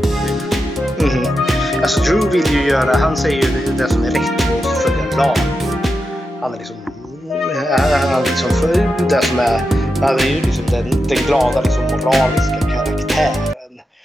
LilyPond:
<<
  \new Staff \with { instrumentName = "Analog polysynth" } { \time 4/4 \key f \minor \tempo 4 = 124 aes'4. c''8 des''8 ees''16 ees''4~ ees''16 | des''8. bes'8. aes'4. r4 | r8 bes'4 des''16 c''8. bes'4 g'8~ | g'4. r4. ees''8 des''16 ees''16 |
f''8 des''16 c''16 c''8 bes'8 aes'4. g'8~ | g'2~ g'8 r8 bes'8 c''16 des''16 | ees''4 f''4 ees''4 c''8 d''8 | }
  \new Staff \with { instrumentName = "Synth keys" } { \time 4/4 \key f \minor <des' ees' f'>4. r4. <des' ees' f'>8 <des' ees' g'>8 | <des' ees' f'>4. r4. <des' ees' f'>8 <des' ees' f'>8 | <g ees' f'>4. r4. <g ees' f'>8 <g ees' f'>8 | r1 |
<c' f' aes'>8 <c' f' aes'>4. r8 <c' f' aes'>4 r8 | <c' ees' g'>8 <c' ees' f'>4. r8 <c' ees' g'>4 r8 | <c' ees' aes'>8 <c' ees' aes'>4. r8 <c' ees' aes'>4 r8 | }
  \new Staff \with { instrumentName = "Harp" } { \time 4/4 \key f \minor f16 ees'16 des'16 f'16 r16 ees'16 des'16 f'16 f16 ees'16 des'16 f'16 f16 ees'16 des'16 f'16 | f16 ees'16 des'16 f'16 r16 ees'16 des'16 f'16 f16 ees'16 des'16 f'16 f16 ees'16 des'16 f'16 | f16 ees'16 g16 f'16 r16 ees'16 g16 f'16 f16 ees'16 g16 f'16 f16 ees'16 g16 f'16 | r1 |
f16 c'16 aes16 f'16 r16 c'16 aes16 f'16 r16 c'16 aes16 r16 f16 r16 aes16 r16 | ees16 c'16 g16 ees'16 r16 c'16 g16 ees'16 r16 c'16 g16 r16 ees16 r16 g16 r16 | ees16 c'16 aes16 ees'16 r16 c'16 aes16 ees'16 r16 c'16 aes16 r16 ees16 r16 aes16 r16 | }
  \new Staff \with { instrumentName = "Analog synth bass" } { \clef bass \time 4/4 \key f \minor des,4 des,8 des,8 des,8 des,8 c,8 c,8 | des,4 des,8 des,8 des,8 des,8 c,8 des,8 | ees,4 ees,8 ees,8 ees,8 ees,8 des,8 des,8 | r1 |
f,4 f,8 f,8 f,8 f,8 ees,8 f,,8 | g,,4 g,,8 g,,8 g,,8 g,,8 f,,8 g,,8 | aes,,4 aes,,8 aes,,8 aes,,8 aes,,8 g,,8 aes,,8 | }
  \new DrumStaff \with { instrumentName = "Drums" } \drummode { \time 4/4 <cymc bd>8 hh16 hh16 <hh bd sn>8 hh16 hh16 <hh bd>8 hh16 hh16 <hh bd sn>8 hh16 hh16 | <hh bd>8 hh16 hh16 <hh bd sn>8 hh16 hh16 <hh bd>8 hh16 hh16 <hh bd sn>8 hh16 hh16 | <hh bd>8 hh16 hh16 <hh bd sn>8 hh16 hh16 <hh bd>8 hh16 hh16 <hh bd sn>8 hho16 hh16 | <bd sn>4 r4 r4 r4 |
<cymc hh bd>8 hh16 hh16 <hc hh sn>8 <hh bd>16 hh16 <hh bd>8 hh16 hh16 <hc hh sn>8 hh16 hh16 | <hh bd>8 hh16 hh16 <hc hh sn>8 <hh bd>16 hh16 <hh bd>8 <hh bd>16 hh16 <hc hh sn>8 hh16 hh16 | <hh bd>8 hh16 hh16 <hc hh sn>8 <hh bd>16 hh16 <hh bd>8 hh16 hh16 <hc hh sn>8 hh16 hh16 | }
>>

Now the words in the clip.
vill. Mhm. Alltså Drew vill ju göra, han säger ju det, det som är rätt, vi måste följa lagen. Han är liksom, han vill liksom för det som är, han är ju liksom den, den glada liksom moraliska karaktären.